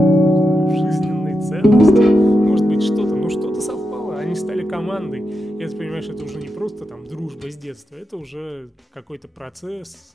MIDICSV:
0, 0, Header, 1, 2, 480
1, 0, Start_track
1, 0, Key_signature, 5, "minor"
1, 0, Tempo, 500000
1, 8538, End_track
2, 0, Start_track
2, 0, Title_t, "Felt piano"
2, 0, Program_c, 0, 0
2, 0, Control_c, 0, 64, 127
2, 0, Note_on_c, 0, 51, 47
2, 0, Note_on_c, 0, 54, 45
2, 0, Note_on_c, 0, 61, 53
2, 0, Note_on_c, 0, 66, 62
2, 0, Note_on_c, 0, 78, 84
2, 941, Note_off_c, 0, 78, 0
2, 950, Note_off_c, 0, 66, 0
2, 1576, Note_on_c, 0, 56, 72
2, 1651, Note_on_c, 0, 59, 68
2, 1681, Note_off_c, 0, 51, 0
2, 1684, Note_off_c, 0, 54, 0
2, 1687, Note_off_c, 0, 61, 0
2, 1726, Control_c, 0, 64, 0
2, 1727, Note_on_c, 0, 63, 68
2, 1804, Note_on_c, 0, 66, 64
2, 1878, Note_on_c, 0, 70, 81
2, 1902, Control_c, 0, 64, 127
2, 5900, Note_off_c, 0, 56, 0
2, 5975, Note_off_c, 0, 59, 0
2, 6051, Note_off_c, 0, 63, 0
2, 6115, Note_off_c, 0, 66, 0
2, 6152, Note_off_c, 0, 70, 0
2, 7082, Control_c, 0, 64, 0
2, 8538, End_track
0, 0, End_of_file